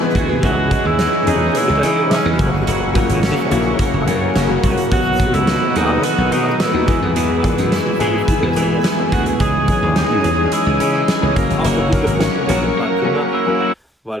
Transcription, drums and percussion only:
0.15 kick, closed hi-hat
0.43 kick, closed hi-hat
0.71 kick, closed hi-hat
0.99 snare, closed hi-hat
1.27 closed hi-hat
1.55 closed hi-hat
1.83 closed hi-hat
2.11 snare, closed hi-hat
2.39 kick, closed hi-hat
2.67 closed hi-hat
2.95 kick, closed hi-hat
3.10 closed hi-hat
3.23 snare, closed hi-hat
3.51 closed hi-hat
3.79 kick, closed hi-hat
4.08 closed hi-hat
4.36 snare, closed hi-hat
4.63 kick, closed hi-hat
4.78 closed hi-hat
4.92 kick, closed hi-hat
5.20 kick, closed hi-hat
5.34 closed hi-hat
5.47 snare, closed hi-hat
5.76 closed hi-hat
6.03 closed hi-hat
6.32 closed hi-hat
6.60 snare, closed hi-hat
6.88 kick, closed hi-hat
7.16 closed hi-hat
7.44 kick, closed hi-hat
7.58 closed hi-hat
7.72 snare, closed hi-hat
8.00 closed hi-hat
8.28 kick, closed hi-hat
8.56 closed hi-hat
8.84 snare, closed hi-hat
9.12 kick, closed hi-hat
9.26 closed hi-hat
9.40 kick, closed hi-hat
9.68 kick, closed hi-hat
9.96 snare, closed hi-hat
10.24 closed hi-hat
10.52 closed hi-hat
10.80 closed hi-hat
11.08 snare, closed hi-hat
11.36 kick, closed hi-hat
11.50 closed hi-hat
11.64 closed hi-hat
11.93 kick, closed hi-hat
12.07 closed hi-hat
12.21 snare, closed hi-hat
12.49 closed hi-hat

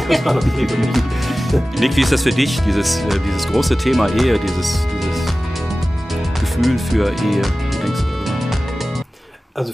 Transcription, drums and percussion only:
0.02 cross-stick, closed hi-hat, cabasa, shaker
0.14 cross-stick, open hi-hat, shaker
0.29 closed hi-hat, cabasa, shaker
0.41 kick, closed hi-hat, cabasa, shaker
0.56 clap, closed hi-hat, cabasa, shaker
0.69 open hi-hat, shaker
0.83 closed hi-hat, high conga, cabasa, shaker
0.95 kick, clap, closed hi-hat, cabasa, shaker
1.10 closed hi-hat, cabasa, shaker
1.22 open hi-hat, muted conga, shaker
1.37 closed hi-hat, high conga, low conga, cabasa, shaker
1.49 kick, closed hi-hat, cabasa, shaker
1.65 cabasa
1.77 open hi-hat, shaker
1.91 kick, closed hi-hat, cabasa, shaker
2.03 kick, clap, closed hi-hat, cabasa, shaker
2.18 cross-stick, closed hi-hat, cabasa, shaker
2.31 cross-stick, open hi-hat, muted conga, high conga, shaker
2.46 closed hi-hat, low conga, cabasa, shaker
2.58 kick, closed hi-hat, cabasa, shaker
2.73 closed hi-hat, cabasa, shaker
2.85 open hi-hat, shaker
3.00 closed hi-hat, cabasa, shaker
3.12 kick, clap, closed hi-hat, cabasa, shaker
3.27 closed hi-hat, cabasa, shaker
3.39 open hi-hat, muted conga, shaker
3.54 closed hi-hat, high conga, cabasa, shaker
3.66 kick, closed hi-hat, cabasa, shaker
3.81 cabasa
3.92 open hi-hat, high conga, low conga, shaker
4.08 closed hi-hat, cabasa, shaker
4.20 kick, clap, closed hi-hat, cabasa, shaker
4.34 cross-stick, closed hi-hat, cabasa, shaker
4.48 cross-stick, open hi-hat, shaker
4.61 closed hi-hat, cabasa, shaker
4.74 kick, closed hi-hat, cabasa, shaker
4.88 clap, closed hi-hat, cabasa, shaker
5.02 open hi-hat, shaker
5.16 closed hi-hat, high conga, cabasa, shaker
5.28 kick, clap, closed hi-hat, cabasa, shaker
5.43 closed hi-hat, cabasa, shaker
5.55 open hi-hat, muted conga, shaker
5.70 closed hi-hat, high conga, low conga, cabasa, shaker
5.83 kick, closed hi-hat, cabasa, shaker
5.97 cabasa, shaker
6.10 open hi-hat, shaker
6.24 kick, closed hi-hat, cabasa, shaker
6.36 kick, clap, closed hi-hat, cabasa, shaker
6.51 cross-stick, closed hi-hat, cabasa, shaker
6.63 cross-stick, open hi-hat, muted conga, high conga, shaker
6.78 closed hi-hat, low conga, cabasa, shaker
6.90 kick, closed hi-hat, cabasa, shaker
7.05 closed hi-hat, cabasa, shaker
7.18 open hi-hat, shaker
7.32 closed hi-hat, cabasa, shaker
7.44 kick, clap, closed hi-hat, cabasa, shaker
7.59 closed hi-hat, cabasa, shaker
7.72 open hi-hat, muted conga, shaker
7.86 closed hi-hat, high conga, cabasa, shaker
7.98 kick, closed hi-hat, cabasa, shaker
8.13 cabasa
8.26 open hi-hat, high conga, low conga, shaker
8.41 closed hi-hat, cabasa, shaker
8.53 kick, clap, closed hi-hat, cabasa, shaker
8.68 cross-stick, closed hi-hat, cabasa, shaker
8.81 cross-stick, open hi-hat, shaker
8.95 closed hi-hat, cabasa, shaker

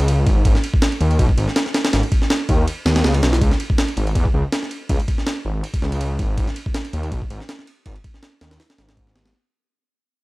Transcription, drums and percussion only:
0.08 ride
0.27 kick, ride
0.45 kick, ride
0.55 snare
0.64 ride
0.74 kick
0.82 snare, ride
0.92 ride
1.01 ride
1.11 ride
1.19 kick, ride
1.29 kick
1.38 ride
1.48 snare
1.56 snare, ride
1.66 snare
1.74 snare, ride
1.85 snare, ride
1.93 snare, ride
2.03 ride
2.12 kick, ride
2.22 snare
2.30 snare, ride
2.49 kick, ride
2.67 ride
2.86 snare, ride
2.96 snare, ride
3.04 snare, ride
3.14 ride
3.23 snare, ride
3.33 snare
3.41 kick, ride
3.51 snare
3.60 ride
3.70 kick
3.78 snare, ride
3.88 ride
3.97 ride
4.07 ride
4.15 kick, ride
4.25 kick
4.52 snare, ride
4.63 snare
4.71 ride
4.89 kick, ride
4.99 ride
5.08 kick, ride
5.18 snare
5.27 snare, ride
5.64 ride
5.74 kick, ride
5.82 snare
5.92 ride
6.01 ride
6.19 kick, ride
6.38 kick, ride
6.47 snare
6.56 ride
6.66 kick
6.74 snare, ride
6.85 ride
6.93 ride
7.03 ride
7.12 kick, ride
7.22 kick
7.30 ride
7.40 snare
7.49 snare, ride
7.59 snare
7.67 ride
7.86 kick, ride
7.96 ride
8.04 kick, ride
8.14 snare
8.23 snare, ride
8.41 snare, ride
8.51 snare, ride
8.60 snare, ride
8.70 snare, ride
8.78 snare, ride
8.89 snare, ride
8.97 kick, ride
9.07 snare
9.16 snare, ride
9.26 snare, ride

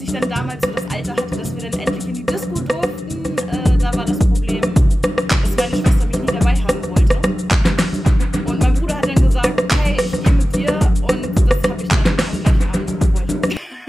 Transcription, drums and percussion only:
0.08 high conga, shaker
0.22 cross-stick, shaker
0.36 low conga, shaker
0.50 shaker
0.62 cross-stick, high conga, shaker
0.77 cross-stick, shaker
0.90 low conga, shaker
1.05 high conga, shaker
1.18 cross-stick, shaker
1.32 high conga, shaker
1.45 low conga, shaker
1.59 shaker
1.72 high conga, shaker
1.86 cross-stick, high conga, shaker
2.00 shaker
2.15 shaker
2.28 cross-stick, high conga, shaker
2.42 shaker
2.56 low conga, shaker
2.70 cross-stick, shaker
2.83 cross-stick, high conga, shaker
2.98 shaker
3.10 low conga, shaker
3.25 high conga, shaker
3.38 cross-stick, shaker
3.53 high conga, shaker
3.65 kick, low conga, shaker
3.80 shaker
3.93 high conga, shaker
4.07 high conga, shaker
4.21 kick, shaker
4.35 shaker
4.49 high conga, shaker
4.63 cross-stick, high conga, shaker
4.76 kick, low conga, shaker
4.91 shaker
5.03 cross-stick, high conga, shaker
5.18 cross-stick, shaker
5.30 kick, clap, low conga, shaker
5.45 high conga, shaker
5.58 cross-stick, open hi-hat, shaker
5.73 high conga, shaker
5.85 kick, low conga, shaker
6.00 shaker
6.13 high conga, shaker
6.27 cross-stick, high conga, shaker
6.41 kick, shaker
6.56 shaker
6.69 cross-stick, high conga, shaker
6.83 high conga, shaker
6.96 kick, low conga, shaker
7.10 cross-stick, shaker
7.23 cross-stick, high conga, shaker
7.39 shaker
7.51 kick, clap, low conga, shaker
7.65 snare, high conga, shaker
7.79 cross-stick, snare, open hi-hat, shaker
7.93 high conga, shaker
8.06 kick, low conga, shaker
8.20 shaker
8.33 high conga, shaker
8.48 high conga, shaker
8.61 kick, shaker
8.76 shaker
8.89 high conga, shaker
9.03 cross-stick, high conga, shaker
9.16 kick, low conga, shaker
9.31 shaker
9.43 cross-stick, high conga, shaker
9.58 cross-stick, shaker
9.71 kick, clap, low conga, shaker
9.85 high conga, shaker
9.98 cross-stick, open hi-hat, shaker
10.13 high conga, shaker
10.26 kick, low conga, shaker
10.40 shaker
10.53 high conga, shaker
10.67 cross-stick, high conga, shaker
10.81 kick, shaker
10.96 shaker
11.09 cross-stick, high conga, shaker
11.23 high conga, shaker
11.36 kick, low conga, shaker
11.51 cross-stick, shaker
11.64 cross-stick, high conga, shaker
11.79 shaker
11.91 kick, clap, low conga, shaker
12.05 snare, high conga, shaker
12.19 cross-stick, snare, open hi-hat, shaker
12.33 high conga, shaker
12.46 kick, low conga, shaker
12.61 shaker
12.74 high conga, shaker
12.88 high conga, shaker
13.01 kick, shaker
13.16 shaker
13.29 high conga, shaker
13.43 cross-stick, high conga, shaker

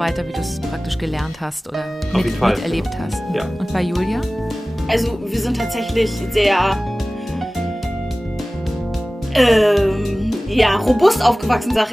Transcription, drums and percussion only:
0.08 kick, closed hi-hat
0.36 kick, closed hi-hat
0.63 snare, closed hi-hat
0.91 kick, closed hi-hat
1.19 kick, crash
2.02 kick, crash
2.30 snare, closed hi-hat
2.57 snare, closed hi-hat
2.85 kick, closed hi-hat
3.12 kick, closed hi-hat
3.40 closed hi-hat
3.68 closed hi-hat
3.95 kick, closed hi-hat
4.23 kick, closed hi-hat
4.50 snare, closed hi-hat
4.78 kick, snare, closed hi-hat
5.06 kick, closed hi-hat
5.34 snare, closed hi-hat
5.62 closed hi-hat
5.89 kick, closed hi-hat
6.17 closed hi-hat
6.44 snare, closed hi-hat
6.72 kick, closed hi-hat
7.00 kick, snare, closed hi-hat
7.27 closed hi-hat
7.55 snare, closed hi-hat
7.83 kick, closed hi-hat
8.11 kick, closed hi-hat
8.39 snare, closed hi-hat
8.67 kick, snare, closed hi-hat
8.94 kick, closed hi-hat
9.22 snare, closed hi-hat
9.50 closed hi-hat
9.77 kick, closed hi-hat
10.05 closed hi-hat
10.32 snare, closed hi-hat
10.60 kick, closed hi-hat
10.88 kick, closed hi-hat
11.15 snare, closed hi-hat
11.43 closed hi-hat
11.70 kick, closed hi-hat

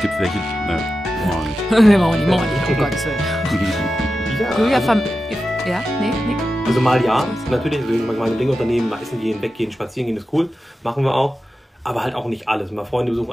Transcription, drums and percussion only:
0.25 high bongo, high conga, long guiro
0.52 high bongo, high conga
0.78 high bongo, high conga, short guiro
1.05 high bongo, high conga, short guiro
1.32 high bongo, high conga, long guiro
1.59 high bongo, high conga
1.85 high bongo, low bongo, high conga, short guiro
2.12 high conga, short guiro
2.38 high bongo, high conga, long guiro
2.65 high bongo, high conga
2.92 high bongo, high conga, short guiro
3.18 high bongo, high conga, low conga, short guiro
3.45 high bongo, high conga, long guiro
3.72 high bongo, high conga
3.98 high bongo, low bongo, high conga, short guiro
4.25 high conga, short guiro
4.52 high bongo, high conga, long guiro
4.79 high bongo, high conga
5.05 high bongo, high conga, short guiro
5.32 high bongo, high conga, short guiro
5.59 high bongo, high conga, long guiro
5.86 high bongo, high conga
6.12 high bongo, high conga, short guiro
6.38 low bongo, high conga, short guiro
6.65 high bongo, high conga, long guiro
6.93 high bongo, high conga
7.19 high bongo, high conga, short guiro
7.46 high bongo, high conga, low conga, short guiro
7.73 high bongo, high conga, long guiro
7.99 high bongo, high conga
8.26 high bongo, low bongo, high conga, short guiro
8.52 short guiro
8.79 high bongo, high conga, long guiro
9.06 high bongo, high conga
9.32 high bongo, high conga, short guiro
9.59 high bongo, high conga, short guiro
9.85 high bongo, high conga, long guiro
10.13 high bongo, high conga
10.39 high bongo, low bongo, high conga, short guiro
10.66 high conga, short guiro

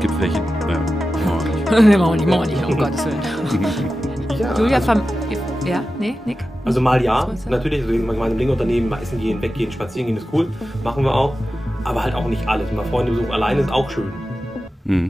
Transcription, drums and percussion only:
0.09 closed hi-hat
0.22 closed hi-hat, low woodblock
0.35 closed hi-hat
0.48 closed hi-hat
0.61 closed hi-hat
0.74 closed hi-hat
0.88 closed hi-hat
1.01 closed hi-hat
1.14 closed hi-hat, low woodblock
1.27 closed hi-hat
1.40 closed hi-hat
1.53 closed hi-hat
1.66 closed hi-hat
1.80 closed hi-hat
1.93 closed hi-hat
2.06 closed hi-hat, low woodblock
2.19 closed hi-hat
2.32 closed hi-hat
2.45 closed hi-hat
2.58 closed hi-hat
2.72 closed hi-hat
2.85 closed hi-hat
2.98 closed hi-hat, low woodblock
3.11 closed hi-hat
3.24 closed hi-hat
3.37 closed hi-hat
3.51 closed hi-hat
3.64 closed hi-hat
3.77 closed hi-hat
3.90 closed hi-hat, low woodblock
4.03 closed hi-hat
4.16 closed hi-hat
4.30 closed hi-hat
4.43 closed hi-hat
4.56 closed hi-hat
4.69 closed hi-hat
4.82 closed hi-hat, low woodblock
4.95 closed hi-hat
5.08 closed hi-hat
5.22 closed hi-hat
5.35 closed hi-hat
5.48 closed hi-hat
5.61 closed hi-hat
5.74 closed hi-hat, low woodblock

